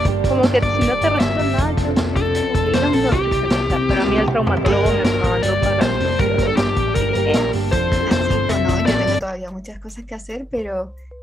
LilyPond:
<<
  \new Staff \with { instrumentName = "Lead electric guitar" } { \time 4/4 \key g \dorian \tempo 4 = 156 r4. d''4. e''4 | r4. a'4. c''8 a'8 | g'2. r4 | bes'4 bes'4 d''4 c''4 |
bes'8. a'16 g'4 bes'4. r8 | c''4 c''4 e''4 d''4 | }
  \new Staff \with { instrumentName = "Clean electric guitar" } { \time 4/4 \key g \dorian <g, bes d' g'>8 bes8 d'8 bes8 d'8 g'8 bes8 d'8 | <f a'>8 c'8 d'8 c'8 d'8 a'8 c'8 d'8 | <c g'>8 c'8 d'16 e'16 c'8 e'8 g'8 c'8 e'8 | g,8 bes8 d'8 g'8 g8 d'8 g'8 d'8 |
g,8 bes8 d'8 g'8 g8 d'8 g'8 d'8 | f8 c'8 d'8 g'16 a'16 c'8 d'8 a'8 d'8 | }
  \new Staff \with { instrumentName = "Steel-string acoustic guitar" } { \time 4/4 \key g \dorian <g, d g bes d' g'>8. <g bes d' g'>4 <g bes d' g'>8. <g bes d' g'>8 <g bes d' g'>8 <g bes d' g'>8 | <f c' d' a'>8. <c' d' a'>4 <c' d' a'>8. <f c' d' a'>8 <f c' d' a'>8 <f c' d' a'>8 | <c g c' e' g'>8. <c' e' g'>4 <c' e' g'>8. <g c' e' g'>8 <g c' e' g'>8 <g c' e' g'>8 | <g, d g bes d' g'>8. <g bes d' g'>8. <g bes d' g'>4 <g bes d' g'>4 <g bes d' g'>8 |
<g, d g bes d' g'>8. <g bes d' g'>8. <g bes d' g'>4 <g bes d' g'>4 <g bes d' g'>8 | <f c' d' a'>8. <c' d' a'>8. <f c' d' a'>4 <f c' d' a'>4 <f c' d' a'>8 | }
  \new Staff \with { instrumentName = "Picked electric bass" } { \clef bass \time 4/4 \key g \dorian g,,8 g,,8 g,,8 g,,8. r16 g,,8 g,,8 g,,8 | f,,8 f,,8 f,,8 f,,8. r16 f,,8 f,,8 bes,,8 | c,8 c,8 c,8 c,8. r16 c,8 c,8 f,,8 | g,,4 g,,8 a,,8 g,,8 g,,8 bes,,8 f,,8 |
g,,4 g,,8 a,,8 g,,8 g,,8 bes,,8 g,,8 | f,,4 f,,8 g,,8 f,,8 f,,8 a,,8 g,,8 | }
  \new DrumStaff \with { instrumentName = "Drums" } \drummode { \time 4/4 <hh bd>8 <hh bd sn>8 <hh sn>8 <hh bd>8 <hh bd>8 hh8 <hh sn>8 hho8 | <hh bd>8 <hh bd sn>8 <hh sn>8 <hh bd>8 hh8 <hh bd>8 <hh sn>8 hho8 | <hh bd>8 <hh bd>8 <hh sn>8 <hh bd>8 <bd sn>16 sn8 tommh16 toml8 tomfh16 tomfh16 | <cymc bd>8 <hh bd>8 <hh sn>8 <hh bd>8 hh8 <hh bd>8 <hh sn>8 hho8 |
<hh bd>8 <hh bd sn>8 <hh sn>8 <hh bd>8 <hh bd>8 hh8 <hh sn>8 hho8 | <hh bd>8 <hh bd sn>8 <hh sn>8 <hh bd>8 hh8 <hh bd>8 <hh sn>8 hho8 | }
>>